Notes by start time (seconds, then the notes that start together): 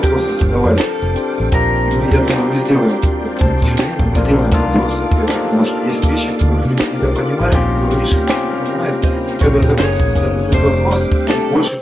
Already playing: F3 C4 D4 F4 G4 A4 A#4 C5 F5 G5 D6
0.01 G4, kick, closed hi-hat, shaker
0.24 snare, shaker
0.39 G1, kick, closed hi-hat, shaker
0.63 F2, shaker
0.77 A4, finger snap, muted fingered electric bass stroke, snare, closed hi-hat, shaker
0.81 finger snap
0.99 F1, shaker
1.15 C4 D4 G4 C5, closed hi-hat
1.37 A1, shaker
1.52 A#1 G3 C4 D4 F4 G4 A#4 D5 C6, kick, closed hi-hat, shaker
1.75 shaker
1.90 closed hi-hat, shaker
2.12 muted fingered electric bass stroke, kick, shaker
2.27 C4 D4 F4 F#4, finger snap, snare, closed hi-hat, shaker
2.30 finger snap
2.36 G4
2.50 shaker
2.65 closed hi-hat
2.88 snare, shaker
3.01 kick, closed hi-hat, shaker
3.25 shaker
3.38 C2 A5, kick, closed hi-hat, shaker
3.62 A#2, kick, shaker
3.77 G5, finger snap, snare, closed hi-hat, shaker
3.80 finger snap
3.99 A#1, kick, shaker
4.15 A#1 C4 D4 F4 A#4 D5, kick, closed hi-hat
4.38 shaker
4.51 C2 A3 A#3 D4 D#4 F4 A4 D5 F5 D6, kick, closed hi-hat, shaker
4.75 shaker
4.90 closed hi-hat, shaker
5.12 muted fingered electric bass stroke, kick, shaker
5.27 A#3 D4 D#4 G4, finger snap, snare, closed hi-hat, shaker
5.30 finger snap
5.50 shaker
5.65 closed hi-hat
5.88 snare, shaker
6.02 kick, closed hi-hat, shaker
6.25 snare, shaker
6.39 D2, kick, closed hi-hat, shaker
6.63 C3, shaker
6.77 D#4 G4, finger snap, muted fingered electric bass stroke, snare, closed hi-hat, shaker
6.81 finger snap
7.00 C2 G4 A#4, shaker
7.15 F4 A4, closed hi-hat
7.38 A1 D#4 G4, shaker
7.51 A#1 G3 A#3 C4 C#4 F4 G4 G5 A#5, kick, closed hi-hat, shaker
7.76 shaker
7.91 closed hi-hat, shaker
8.12 muted fingered electric bass stroke, kick, shaker
8.27 C4 C#4 F4 G4, finger snap, snare, closed hi-hat, shaker
8.30 finger snap
8.50 shaker
8.65 closed hi-hat, shaker
8.88 shaker
9.02 C5 D#5, kick, closed hi-hat, shaker
9.25 snare, shaker
9.39 A#1 A#4 C#5, kick, closed hi-hat, shaker
9.62 A#2 G4 A#4, kick, shaker
9.77 F#1 G#3 A#3 C#4 D#4 G#4 C#5 F#5 G#5 D#6, finger snap, snare, closed hi-hat, shaker
9.81 finger snap
9.99 A#1, kick, shaker
10.14 F#1 A#3 C#4 D#4 G#4, kick, closed hi-hat, shaker
10.38 shaker
10.52 F1 G3 A3 C4 D4 G4 A4 C5 F5 G5 D6, kick, closed hi-hat, shaker
10.76 shaker
10.91 closed hi-hat, shaker
11.12 muted fingered electric bass stroke, kick, shaker
11.27 A3 C4 D4 G4 A4, finger snap, snare, closed hi-hat, shaker
11.31 finger snap
11.50 shaker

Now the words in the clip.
вопросы задавали. И мы, я думаю, мы сделаем, будет еще время, мы сделаем вопросы-ответы, потому что есть вещи, которые люди недопонимают, ты говоришь, они недопонимают, и когда зададут вопрос, и больше